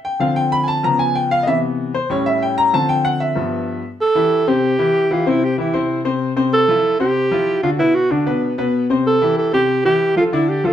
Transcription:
0.05 0.20 G5 medium
0.20 0.80 D3 medium
0.20 0.80 F3 medium
0.20 0.81 C4 medium
0.20 0.36 F5 medium
0.36 0.52 G5 loud
0.52 0.68 B5 loud
0.63 0.66 G#5 medium
0.68 0.83 A5 loud
0.83 1.44 C#3 medium
0.83 1.44 F3 medium
0.83 1.44 B3 medium
0.83 0.99 A#5 loud
0.99 1.15 G#5 loud
1.15 1.31 G5 medium
1.31 1.47 F5 loud
1.43 1.92 C3 medium
1.43 1.45 D#5 medium
1.47 1.92 E3 medium
1.47 1.92 B3 medium
1.47 1.57 E5 medium
1.94 2.10 C5 medium
2.10 2.70 A2 medium
2.10 2.70 G3 medium
2.10 2.70 C#4 medium
2.10 2.26 C#5 medium
2.26 2.41 E5 medium
2.43 2.57 G5 medium
2.58 2.73 A#5 loud
2.73 3.33 D3 medium
2.73 3.33 F3 medium
2.73 3.34 C4 medium
2.73 2.89 A5 loud
2.89 3.04 G5 loud
3.05 3.20 F#5 loud
3.20 3.87 E5 medium
3.35 3.81 G2 medium
3.35 3.81 F3 medium
3.35 3.82 B3 medium
4.01 4.50 A4 loud
4.15 4.41 E3 medium
4.15 4.41 E4 medium
4.15 4.42 G4 medium
4.47 4.73 C3 medium
4.47 4.73 C4 medium
4.47 5.14 G4 loud
4.47 4.73 C5 medium
4.79 5.04 E3 medium
4.79 5.05 E4 medium
4.79 5.05 G4 medium
5.11 5.23 E3 medium
5.11 5.23 E4 medium
5.11 5.30 F4 medium
5.11 5.24 G4 medium
5.26 5.52 C3 medium
5.26 5.52 C4 medium
5.26 5.45 E4 medium
5.26 5.52 C5 medium
5.44 5.58 G4 medium
5.58 5.71 E3 medium
5.58 5.71 E4 medium
5.58 6.03 E4 medium
5.58 5.71 G4 medium
5.73 5.99 C3 medium
5.73 5.99 C4 medium
5.73 6.00 C5 medium
6.05 6.31 C3 medium
6.05 6.31 C4 medium
6.05 6.31 C5 medium
6.36 6.62 C3 medium
6.36 6.63 C4 medium
6.36 6.63 C5 medium
6.53 6.97 A4 loud
6.68 6.94 F3 medium
6.68 6.94 E4 medium
6.68 6.94 F4 medium
6.99 7.25 C3 medium
6.99 7.26 C4 medium
6.99 7.59 G4 loud
6.99 7.26 C5 medium
7.31 7.57 F3 medium
7.31 7.58 E4 medium
7.31 7.58 F4 medium
7.63 7.76 D3 medium
7.63 7.76 D4 medium
7.63 7.70 F4 medium
7.63 7.76 F#4 medium
7.79 8.05 B2 medium
7.79 8.05 B3 medium
7.79 7.96 E4 loud
7.79 8.05 B4 medium
7.95 8.13 F#4 medium
8.11 8.24 D3 medium
8.11 8.24 D4 medium
8.11 8.58 D4 medium
8.11 8.24 F#4 medium
8.26 8.52 B2 medium
8.26 8.52 B3 medium
8.26 8.53 B4 medium
8.58 8.84 B2 medium
8.58 8.84 B3 medium
8.58 8.84 B4 medium
8.90 9.16 C3 medium
8.90 9.16 C4 medium
8.90 9.16 C5 medium
9.07 9.36 A4 loud
9.22 9.47 E3 medium
9.22 9.48 E4 medium
9.22 9.48 G4 medium
9.38 9.52 A4 medium
9.53 9.79 C3 medium
9.53 9.79 C4 medium
9.53 9.83 G4 loud
9.53 9.79 C5 medium
9.85 10.11 E3 medium
9.85 10.11 E4 medium
9.85 10.14 G4 loud
9.85 10.11 G4 medium
10.16 10.29 F3 medium
10.16 10.29 F4 medium
10.16 10.24 F4 medium
10.16 10.30 A4 medium
10.33 10.58 D3 medium
10.33 10.59 D4 medium
10.33 10.50 E4 medium
10.33 10.59 D5 medium
10.49 10.67 G4 medium
10.64 10.72 F3 medium
10.64 10.72 F4 medium
10.64 10.72 A4 medium

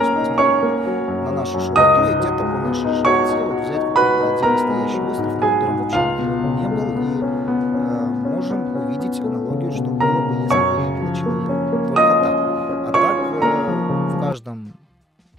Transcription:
0.00 1.71 B1 soft
0.00 0.86 F#3 soft
0.00 0.63 A#3 soft
0.00 0.39 C#4 soft
0.00 0.16 D#4 soft
0.00 1.77 F#4 medium
0.00 1.77 G#4 medium
0.00 0.36 A#4 medium
0.00 1.78 F#5 medium
0.00 1.77 G#5 medium
0.00 0.39 A#5 medium
0.16 0.53 D#4 soft
0.38 0.76 C#4 soft
0.38 1.27 C#5 medium
0.38 1.30 C#6 medium
0.63 1.00 A#3 soft
0.86 1.22 F#3 soft
1.08 1.44 F#2 soft
1.31 1.67 F#3 soft
1.54 1.76 F#2 soft
1.76 5.90 C#2 medium
1.76 3.02 D#5 medium
1.76 3.06 D#6 loud
1.98 2.32 G#2 soft
2.20 2.54 F#3 soft
2.42 2.76 G#3 soft
2.64 2.98 B3 soft
2.85 3.19 D#4 soft
3.05 3.41 F#4 soft
3.05 3.93 C#5 medium
3.05 3.96 C#6 medium
3.29 3.64 D#4 soft
3.51 3.87 F#4 soft
3.74 4.12 D#4 soft
3.96 4.35 F#4 soft
3.96 4.42 B4 medium
3.96 4.45 B5 medium
4.20 4.60 D#4 soft
4.43 4.84 B3 soft
4.43 5.39 A#4 medium
4.43 5.42 A#5 medium
4.69 5.09 G#3 soft
4.94 5.33 F#3 soft
5.18 5.58 G#2 soft
5.42 5.83 F#3 soft
5.42 5.90 G#4 soft
5.42 5.93 G#5 medium
5.67 5.93 G#2 soft
5.93 10.50 C#2 soft
5.93 8.97 F4 soft
5.93 9.01 F5 medium
6.19 6.60 B2 soft
6.44 6.86 C#3 soft
6.71 7.12 A3 soft
6.96 7.38 B3 soft
7.22 7.64 C#4 soft
7.48 7.90 B3 soft
7.74 8.16 C#4 soft
8.00 8.41 B3 soft
8.25 8.66 C#4 soft
8.50 8.91 B3 soft
8.75 9.15 C#4 soft
8.99 9.40 B3 soft
9.24 9.66 A3 soft
9.50 9.92 C#3 soft
9.75 10.17 B2 soft
10.00 10.43 C#3 soft
10.00 10.50 A#4 soft
10.00 10.53 A#5 medium
10.27 10.53 B2 soft
10.51 14.32 F#2 soft
10.51 11.93 C#5 medium
10.51 11.97 C#6 medium
10.77 11.17 C#3 soft
11.02 11.41 F3 soft
11.26 11.64 A#3 soft
11.49 11.88 C#4 soft
11.72 12.12 A#3 soft
11.96 12.36 F4 soft
11.96 12.91 D#5 medium
11.96 12.94 D#6 medium
12.21 12.60 C#4 soft
12.45 12.84 F4 soft
12.69 13.09 C#4 soft
12.94 13.34 F4 soft
12.94 13.40 C#5 medium
12.94 13.43 C#6 medium
13.19 13.58 C#4 soft
13.42 13.81 A#3 soft
13.42 14.32 A#4 medium
13.42 14.32 A#5 medium
13.68 14.05 F3 soft
13.89 14.27 C#3 soft
14.14 14.32 F3 soft

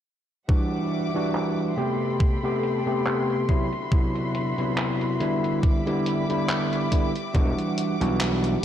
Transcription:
0.48 1.09 E3 medium
0.48 1.09 G3 medium
0.48 1.76 G3 medium
0.48 1.10 D4 medium
0.48 1.10 F#4 medium
0.48 1.76 E5 medium
0.48 1.76 F#5 medium
0.48 1.76 D6 medium
0.48 kick loud
0.48 closed hi-hat medium
0.73 closed hi-hat soft
0.92 closed hi-hat medium
1.14 1.72 E3 medium
1.14 1.73 G3 medium
1.14 1.73 D4 medium
1.14 1.73 F#4 medium
1.14 closed hi-hat soft
1.35 clap loud
1.59 closed hi-hat soft
1.77 2.38 C3 medium
1.77 2.38 A3 medium
1.77 2.38 B3 medium
1.77 2.38 G4 medium
1.77 3.47 A4 medium
1.77 3.47 G5 medium
1.77 3.47 B5 medium
1.77 5.59 C6 medium
1.77 closed hi-hat medium
2.01 closed hi-hat soft
2.20 kick loud
2.20 closed hi-hat medium
2.43 2.81 C3 medium
2.43 2.81 A3 medium
2.43 2.81 B3 medium
2.43 2.81 G4 medium
2.43 closed hi-hat soft
2.63 closed hi-hat medium
2.86 3.44 C3 medium
2.86 3.44 A3 medium
2.86 3.44 B3 medium
2.86 3.44 G4 medium
2.86 closed hi-hat soft
3.06 clap loud
3.06 closed hi-hat medium
3.30 closed hi-hat soft
3.48 3.67 C3 medium
3.48 5.61 D3 medium
3.48 3.68 F#3 medium
3.48 3.68 B3 medium
3.48 3.68 E4 medium
3.48 5.61 F#4 medium
3.48 8.59 E5 medium
3.48 5.61 B5 medium
3.48 kick medium
3.48 closed hi-hat medium
3.73 closed hi-hat soft
3.91 4.52 C3 medium
3.91 4.52 F#3 medium
3.91 4.53 B3 medium
3.91 4.53 E4 medium
3.91 kick loud
3.91 closed hi-hat medium
4.15 closed hi-hat soft
4.35 closed hi-hat medium
4.58 5.15 C3 medium
4.58 5.16 F#3 medium
4.58 5.16 B3 medium
4.58 5.16 E4 medium
4.58 closed hi-hat soft
4.78 clap loud
4.78 closed hi-hat medium
5.01 closed hi-hat soft
5.20 5.81 D3 medium
5.20 5.81 G3 medium
5.20 5.81 B3 medium
5.20 5.81 E4 medium
5.20 closed hi-hat medium
5.44 closed hi-hat soft
5.63 8.60 G3 medium
5.63 7.33 B5 medium
5.63 8.60 D6 medium
5.63 kick loud
5.63 closed hi-hat medium
5.86 6.23 D3 medium
5.86 6.24 G3 medium
5.86 6.24 B3 medium
5.86 6.24 E4 medium
5.86 closed hi-hat soft
6.06 closed hi-hat medium
6.29 6.87 D3 medium
6.29 6.87 G3 medium
6.29 6.87 B3 medium
6.29 6.87 E4 medium
6.29 closed hi-hat soft
6.49 clap loud
6.49 closed hi-hat medium
6.73 closed hi-hat soft
6.91 7.10 D3 medium
6.91 7.11 G3 medium
6.91 7.11 B3 medium
6.91 7.11 E4 medium
6.91 kick medium
6.91 closed hi-hat medium
7.16 closed hi-hat soft
7.34 7.52 E1 medium
7.34 7.95 E3 medium
7.34 7.95 G3 medium
7.34 7.95 D4 medium
7.34 7.96 F#4 medium
7.34 8.62 F#5 medium
7.34 kick loud
7.34 closed hi-hat medium
7.58 closed hi-hat soft
7.78 closed hi-hat medium
8.00 8.56 B1 medium
8.00 8.58 E3 medium
8.00 8.58 G3 medium
8.00 8.59 D4 medium
8.00 8.59 F#4 medium
8.00 closed hi-hat soft
8.21 clap loud
8.21 closed hi-hat medium
8.44 closed hi-hat soft

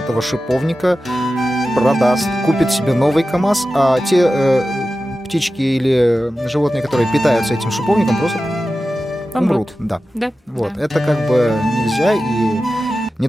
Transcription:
0.00 0.76 D3 medium
0.00 1.07 D3 medium
0.00 0.80 A3 soft
0.00 1.08 D4 soft
0.00 0.81 D5 medium
0.21 1.36 E4 soft
0.51 1.65 A4 soft
1.05 2.79 B2 medium
1.05 1.68 B3 medium
1.05 1.35 B5 medium
1.36 1.67 G5 medium
1.65 2.25 A3 medium
1.65 1.96 A5 medium
1.94 2.22 G5 medium
2.20 3.95 G3 medium
2.20 2.82 G3 medium
2.20 2.55 G5 medium
2.53 2.85 E5 medium
2.81 3.41 D3 medium
2.81 3.14 D5 medium
3.12 3.40 G5 medium
3.39 4.01 B3 medium
3.39 3.72 B5 medium
3.71 4.02 A5 medium
3.97 5.78 G3 medium
3.97 5.49 G3 medium
3.97 5.50 G5 medium
6.36 6.99 D3 medium
6.36 6.64 D5 medium
6.65 6.89 D5 medium
6.87 6.94 B5 medium
6.92 8.66 A2 medium
6.92 7.38 A5 loud
6.97 7.44 A3 medium
7.36 7.54 G5 medium
7.42 7.55 G3 medium
7.53 7.62 A5 medium
7.61 7.71 B5 medium
7.70 7.80 A5 medium
7.79 7.85 B5 medium
7.83 8.14 A3 medium
7.83 8.11 A5 medium
8.08 9.79 G3 medium
8.08 8.40 G5 medium
8.13 8.38 G3 medium
8.39 8.69 E3 medium
8.39 8.69 E5 medium
8.67 9.24 D3 medium
8.67 9.24 D5 medium
10.90 12.59 D3 medium
10.90 11.50 D5 medium
10.94 11.51 D3 medium
11.49 12.02 A3 medium
11.49 11.93 A5 loud
11.92 12.07 G5 medium
12.03 12.16 A3 medium
12.03 12.12 A5 medium
12.11 12.22 B5 medium
12.17 12.61 A3 medium
12.17 12.62 A5 medium
12.60 12.91 B3 medium
12.60 12.93 B5 medium
12.89 13.09 A3 medium
12.89 13.09 A5 medium

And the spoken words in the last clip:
этого шиповника, продаст, купит себе новый КАМАЗ, а те э, птички или животные, которые питаются этим шиповником, просто Помрут. умрут. Да. Да, Вот, да. это как бы нельзя, и не